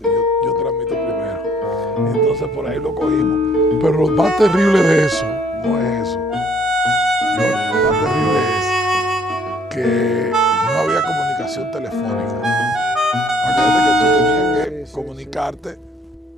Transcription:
0.04 steel-string acoustic guitar F#2 A#4
0.55 steel-string acoustic guitar F#2
0.92 steel-string acoustic guitar E4
1.09 steel-string acoustic guitar F#2
1.44 steel-string acoustic guitar A#4
1.61 steel-string acoustic guitar G#2
1.96 steel-string acoustic guitar A#2
2.14 steel-string acoustic guitar B2 A4
2.66 steel-string acoustic guitar B2
3.01 steel-string acoustic guitar D#4
3.19 steel-string acoustic guitar B2
3.54 steel-string acoustic guitar A4
3.71 steel-string acoustic guitar B2
4.07 steel-string acoustic guitar D#4
4.22 steel-string acoustic guitar F#2, harmonica F#4
4.39 harmonica A4
4.57 harmonica C#5
4.74 steel-string acoustic guitar F#2, harmonica C#5
5.12 steel-string acoustic guitar E4
5.29 steel-string acoustic guitar F#2
5.64 steel-string acoustic guitar A#3
5.81 steel-string acoustic guitar F#2
6.32 steel-string acoustic guitar B2, harmonica F#5
6.85 steel-string acoustic guitar B2
7.21 steel-string acoustic guitar D#4
7.37 steel-string acoustic guitar B2, harmonica C#5
7.54 harmonica F#5
7.72 steel-string acoustic guitar A3, harmonica B4
7.88 steel-string acoustic guitar A2, harmonica A4
8.06 harmonica F#4
8.24 steel-string acoustic guitar G#2
8.42 steel-string acoustic guitar F#2
8.94 steel-string acoustic guitar F#2
9.30 steel-string acoustic guitar E4
9.46 steel-string acoustic guitar F#2
9.83 steel-string acoustic guitar A#3
9.99 steel-string acoustic guitar F#2
10.34 harmonica A4
10.52 steel-string acoustic guitar F#2
10.69 harmonica C#5
10.87 harmonica E5
11.04 steel-string acoustic guitar F#2, harmonica F#5
11.39 steel-string acoustic guitar E4
11.56 steel-string acoustic guitar F#2
11.91 steel-string acoustic guitar A#3
12.08 steel-string acoustic guitar G#2
12.43 steel-string acoustic guitar A#2, harmonica G#5
12.60 steel-string acoustic guitar B2
12.77 harmonica F#5
12.96 harmonica D#5
13.12 steel-string acoustic guitar B2, harmonica F#5
13.29 harmonica F#5
13.48 steel-string acoustic guitar C#4
13.57 steel-string acoustic guitar D#4
13.65 steel-string acoustic guitar B2
14.00 steel-string acoustic guitar A3
14.18 steel-string acoustic guitar B2

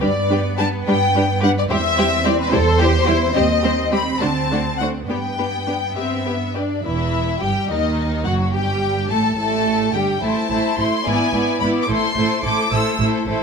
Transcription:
0.00 double bass section G2, viola section G3 D4, cello section B3, violin section G4 B4 D5
0.29 viola section G3 D4, violin section G4 B4
0.58 viola section G3 D4, violin section G4 B4 A5
0.86 double bass section G2, viola section G3 D4, violin section G4 B4 G5
1.15 viola section G3 D4, violin section G4 B4
1.41 viola section G3 D4, violin section G4 B4 F#5
1.59 violin section D5
1.69 double bass section E2, viola section G3 E4, cello section C4, violin section G4 C5 E5
1.98 viola section G3 E4, violin section G4 C5
2.25 viola section G3 E4, violin section G4 C5 D5
2.41 violin section B4
2.51 double bass section E2, viola section G3 E4, violin section G4 C5, cello section A4
2.78 viola section G3 E4, violin section G4 C5, cello section G4
3.06 viola section G3 E4, cello section E4, violin section G4 C5
3.36 double bass section D#2, viola section G3 C4, cello section C4, violin section G4 C5 D#5
3.63 viola section G3 C4, violin section G4 C5
3.92 viola section G3 C4, violin section G4 C5 B5
4.20 double bass section D2, viola section A3 D4, violin section F#4 C5 A5
4.51 viola section A3 D4, violin section F#4 C5
4.78 viola section A3 D4, violin section F#4 C5 F#5
5.08 double bass section G2, viola section B3 D4, cello section B3, violin section G4 B4 G5
5.38 viola section B3 D4, violin section G4 B4
5.67 viola section B3 D4, violin section G4 B4
5.96 double bass section G2, viola section C4, violin section G4 B4 E5
6.26 viola section B3, violin section G4 B4
6.55 viola section D4, violin section G4 B4 D5
6.84 double bass section E1, cello section E2, viola section E3, violin section E4 E5
7.40 double bass section G1, cello section G2, viola section G3, violin section G4 G5
7.69 cello section D#2, double bass section D#2, viola section D#3, violin section D#4 D#5
8.24 double bass section F#1, cello section F#2, viola section F#3, violin section F#4 F#5
8.53 double bass section G1, cello section G2, viola section G3, violin section G4 G5
9.10 double bass section A1, cello section A2, viola section A3, violin section A4 A5
9.37 double bass section A1, cello section A2, viola section A3, violin section A4 A5
9.93 double bass section G1, cello section G2, viola section G3, violin section G4 G5
10.21 double bass section A1, cello section A2, viola section A3 E4, violin section E4 C5 A5
10.50 double bass section A1, cello section A2, viola section A3 E4, violin section E4 C5
10.78 double bass section A1, cello section A2, viola section A3 E4, violin section E4 C5 C6
11.05 double bass section G#1, cello section G#2, viola section B3 E4, violin section E4 D5 G#5
11.33 double bass section G#1, cello section G#2, viola section B3 E4, violin section E4 D5
11.60 double bass section G#1, cello section G#2, viola section B3 E4, violin section E4 D5 B5
11.82 violin section D6
11.88 double bass section A1, cello section A2, viola section A3 E4, violin section A4 C5 C6
12.16 double bass section A1, cello section A2, viola section A3 E4, violin section A4 C5
12.43 double bass section A1, cello section A2, viola section A3 E4, violin section A4 C5 D6
12.71 double bass section A1, cello section A2, viola section A3 E4, violin section A4 C5 E6
12.99 double bass section A1, cello section A2, viola section A3 E4, violin section A4 C5
13.26 double bass section A1, cello section A2, viola section A3 E4, violin section A4 C5

